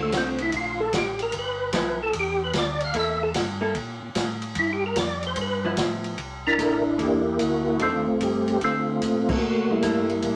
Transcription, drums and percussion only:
0.12 kick, snare, hi-hat pedal, ride
0.38 ride
0.52 kick, ride
0.93 kick, snare, hi-hat pedal, ride
1.19 ride
1.32 kick, ride
1.73 kick, snare, hi-hat pedal, ride
2.13 kick, ride
2.53 kick, snare, hi-hat pedal, ride
2.80 ride
2.94 kick, ride
3.34 kick, snare, hi-hat pedal, ride
3.75 kick, ride
4.15 kick, snare, hi-hat pedal, ride
4.42 ride
4.55 kick, ride
4.96 kick, snare, hi-hat pedal, ride
5.23 ride
5.36 kick, ride
5.77 kick, snare, hi-hat pedal, ride
6.04 ride
6.18 kick, ride
6.59 kick, hi-hat pedal, ride
6.99 kick, ride
7.39 kick, hi-hat pedal, ride
7.79 kick, ride
8.21 kick, hi-hat pedal, ride
8.48 ride
8.61 kick, ride
9.02 kick, hi-hat pedal, ride
9.29 kick, crash
9.82 kick, hi-hat pedal, ride
10.09 ride
10.22 kick, ride

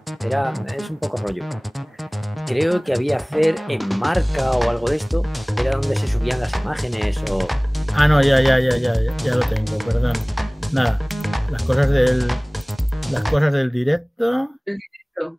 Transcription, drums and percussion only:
0.07 closed hi-hat, shaker
0.20 snare, shaker
0.31 closed hi-hat, shaker
0.55 closed hi-hat, shaker
0.68 snare, shaker
0.79 closed hi-hat, shaker
0.92 closed hi-hat
1.03 closed hi-hat, shaker
1.17 shaker
1.27 closed hi-hat, shaker
1.51 snare, open hi-hat, shaker
1.65 shaker
1.75 closed hi-hat, shaker
1.99 closed hi-hat, shaker
2.12 snare, shaker
2.23 closed hi-hat, shaker
2.47 closed hi-hat, shaker
2.60 snare, shaker
2.71 closed hi-hat, shaker
2.95 closed hi-hat, shaker
3.09 shaker
3.19 snare, closed hi-hat, shaker
3.32 snare, closed hi-hat
3.43 snare, closed hi-hat, shaker
3.56 snare, closed hi-hat, shaker
3.80 snare
3.91 snare
4.04 snare
4.15 kick, closed hi-hat, ride, crash, shaker
4.39 cross-stick, closed hi-hat, open hi-hat, ride, shaker
4.52 snare, closed hi-hat, shaker
4.62 kick, cross-stick, snare, clap, closed hi-hat, ride, shaker
4.76 closed hi-hat
4.87 cross-stick, closed hi-hat, open hi-hat, ride, shaker
5.00 closed hi-hat, shaker
5.11 kick, closed hi-hat, ride, shaker
5.24 cross-stick
5.35 snare, open hi-hat, ride, shaker
5.48 cross-stick, closed hi-hat, shaker
5.58 kick, snare, clap, closed hi-hat, ride, shaker
5.72 finger snap, cross-stick
5.83 closed hi-hat, open hi-hat, ride, shaker
5.96 finger snap, cross-stick, snare, closed hi-hat, shaker
6.07 kick, closed hi-hat, ride, shaker
6.31 finger snap, cross-stick, closed hi-hat, open hi-hat, ride, shaker
6.44 kick, snare, closed hi-hat, shaker
6.54 kick, cross-stick, snare, clap, closed hi-hat, ride, shaker
6.79 cross-stick, closed hi-hat, open hi-hat, ride, shaker
6.92 closed hi-hat, shaker
7.02 kick, clap, closed hi-hat, ride, shaker
7.16 cross-stick
7.27 finger snap, closed hi-hat, open hi-hat, ride, shaker
7.40 finger snap, cross-stick, snare, closed hi-hat, shaker
7.50 kick, snare, clap, closed hi-hat, ride, shaker
7.64 cross-stick
7.75 closed hi-hat, open hi-hat, ride, shaker
7.88 cross-stick, snare, closed hi-hat, shaker
7.99 kick, closed hi-hat, ride, shaker
8.23 cross-stick, closed hi-hat, open hi-hat, ride, shaker
8.36 snare, closed hi-hat, shaker
8.46 kick, cross-stick, snare, clap, closed hi-hat, ride, shaker
8.60 closed hi-hat
8.71 cross-stick, closed hi-hat, open hi-hat, ride, shaker
8.84 closed hi-hat, shaker
8.95 kick, closed hi-hat, ride, shaker
9.08 cross-stick
9.19 snare, open hi-hat, ride, shaker
9.32 cross-stick, closed hi-hat, shaker
9.42 kick, snare, clap, closed hi-hat, ride, shaker
9.56 finger snap, cross-stick
9.67 closed hi-hat, open hi-hat, ride, shaker
9.80 finger snap, cross-stick, snare, closed hi-hat, shaker
9.91 kick, closed hi-hat, ride, shaker
10.15 finger snap, cross-stick, closed hi-hat, open hi-hat, ride, shaker
10.28 kick, snare, closed hi-hat, shaker
10.38 kick, cross-stick, snare, clap, closed hi-hat, ride, shaker
10.63 cross-stick, closed hi-hat, open hi-hat, ride, shaker
10.76 closed hi-hat, shaker
10.86 kick, clap, closed hi-hat, ride, shaker
11.00 cross-stick
11.11 finger snap, closed hi-hat, open hi-hat, ride, shaker
11.24 finger snap, cross-stick, snare, closed hi-hat, shaker
11.34 kick, snare, clap, closed hi-hat, ride, shaker
11.48 cross-stick
11.59 closed hi-hat, open hi-hat, ride, shaker
11.72 cross-stick, snare, closed hi-hat, shaker
11.83 kick, closed hi-hat, ride, shaker
12.07 cross-stick, closed hi-hat, open hi-hat, ride, shaker
12.20 snare, closed hi-hat, shaker
12.30 kick, cross-stick, snare, clap, closed hi-hat, ride, shaker
12.44 closed hi-hat
12.55 cross-stick, closed hi-hat, open hi-hat, ride, shaker
12.68 closed hi-hat, shaker
12.79 kick, closed hi-hat, ride, shaker
12.92 cross-stick
13.03 snare, open hi-hat, ride, shaker
13.16 cross-stick, closed hi-hat, shaker
13.26 kick, snare, clap, closed hi-hat, ride, shaker

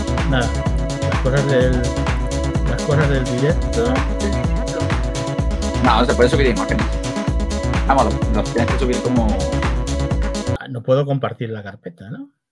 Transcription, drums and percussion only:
0.07 closed hi-hat, shekere
0.18 kick, snare, clap, closed hi-hat, shekere
0.31 shekere
0.41 closed hi-hat, open hi-hat, shekere
0.55 closed hi-hat, shekere
0.66 kick, closed hi-hat, shekere
0.78 closed hi-hat, shekere
0.90 closed hi-hat, open hi-hat, shekere
1.02 snare, closed hi-hat, shekere
1.13 kick, snare, clap, closed hi-hat, shekere
1.25 closed hi-hat, shekere
1.37 snare, closed hi-hat, open hi-hat, shekere
1.49 closed hi-hat, shekere
1.61 kick, closed hi-hat, shekere
1.73 snare, closed hi-hat, shekere
1.84 closed hi-hat, open hi-hat, shekere
1.96 snare, closed hi-hat, shekere
2.07 kick, snare, clap, closed hi-hat, shekere
2.20 shekere
2.31 closed hi-hat, open hi-hat, shekere
2.43 closed hi-hat, shekere
2.55 kick, closed hi-hat, shekere
2.67 clap, closed hi-hat, shekere
2.78 closed hi-hat, open hi-hat, shekere
2.91 closed hi-hat, shekere
3.02 kick, snare, clap, closed hi-hat, shekere
3.14 snare, closed hi-hat, shekere
3.26 snare, open hi-hat, shekere
3.38 snare, closed hi-hat, shekere
3.49 kick, closed hi-hat, shekere
3.62 closed hi-hat, shekere
3.73 closed hi-hat, open hi-hat, shekere
3.85 closed hi-hat, shekere
3.96 kick, snare, clap, closed hi-hat, shekere
4.08 shekere
4.20 closed hi-hat, open hi-hat, shekere
4.32 closed hi-hat, shekere
4.43 kick, closed hi-hat, shekere
4.56 closed hi-hat, shekere
4.67 closed hi-hat, open hi-hat, shekere
4.80 snare, closed hi-hat, shekere
4.90 kick, snare, clap, closed hi-hat, shekere
5.03 closed hi-hat, shekere
5.15 snare, closed hi-hat, open hi-hat, shekere
5.26 closed hi-hat, shekere
5.38 kick, closed hi-hat, shekere
5.50 snare, closed hi-hat, shekere
5.62 closed hi-hat, open hi-hat, shekere
5.74 snare, closed hi-hat, shekere
5.86 kick, snare, clap, closed hi-hat, shekere
5.97 shekere
6.09 closed hi-hat, open hi-hat, shekere
6.22 closed hi-hat, shekere
6.33 kick, closed hi-hat, shekere
6.45 clap, closed hi-hat, shekere
6.56 closed hi-hat, open hi-hat, shekere
6.68 closed hi-hat, shekere
6.80 kick, snare, clap, closed hi-hat, shekere
6.92 snare, closed hi-hat, shekere
7.04 snare, open hi-hat, shekere
7.16 snare, closed hi-hat, shekere
7.27 kick, closed hi-hat, shekere
7.40 closed hi-hat, shekere
7.50 closed hi-hat, open hi-hat, shekere
7.63 closed hi-hat, shekere
7.74 kick, snare, clap, closed hi-hat, shekere
7.87 shekere
7.98 closed hi-hat, open hi-hat, shekere
8.10 closed hi-hat, shekere
8.21 kick, closed hi-hat, shekere
8.34 closed hi-hat, shekere
8.45 closed hi-hat, open hi-hat, shekere
8.58 snare, closed hi-hat, shekere
8.69 kick, snare, clap, closed hi-hat, shekere
8.81 closed hi-hat, shekere
8.93 snare, closed hi-hat, open hi-hat, shekere
9.04 closed hi-hat, shekere
9.16 kick, closed hi-hat, shekere
9.29 snare, closed hi-hat, shekere
9.40 closed hi-hat, open hi-hat, shekere
9.52 snare, closed hi-hat, shekere
9.63 kick, snare, clap, closed hi-hat, shekere
9.76 shekere
9.87 closed hi-hat, open hi-hat, shekere
9.99 closed hi-hat, shekere
10.10 kick, closed hi-hat, shekere
10.23 clap, closed hi-hat, shekere
10.35 closed hi-hat, open hi-hat, shekere
10.46 closed hi-hat, shekere

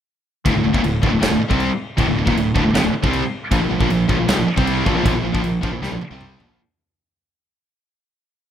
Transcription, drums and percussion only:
0.45 kick, crash
0.74 kick
0.84 crash
1.03 kick
1.22 snare, crash
1.51 kick
1.60 crash
1.98 kick, crash
2.27 kick
2.37 crash
2.56 kick
2.75 snare, crash
3.04 kick
3.13 crash
3.52 kick, crash
3.81 kick
3.90 crash
4.09 kick
4.28 snare, crash
4.58 kick
4.67 crash
4.86 kick
5.06 kick, crash
5.35 kick
5.44 crash
5.63 kick
5.83 snare
6.01 high tom
6.21 mid tom
6.40 floor tom

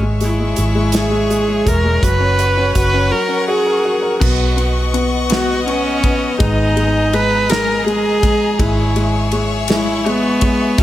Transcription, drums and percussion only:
0.20 closed hi-hat
0.56 closed hi-hat
0.92 snare, closed hi-hat
1.31 closed hi-hat
1.67 kick, closed hi-hat
2.03 kick, closed hi-hat
2.39 closed hi-hat
2.75 kick, closed hi-hat
4.21 kick, crash
4.58 ride
4.94 ride
5.30 snare, ride
5.68 ride
6.03 kick, ride
6.40 kick, ride
6.77 ride
7.13 ride
7.49 snare, ride
7.88 ride
8.23 kick, ride
8.59 kick, ride
8.96 ride
9.32 ride
9.68 snare, ride
10.06 ride
10.41 kick, ride
10.78 kick, ride

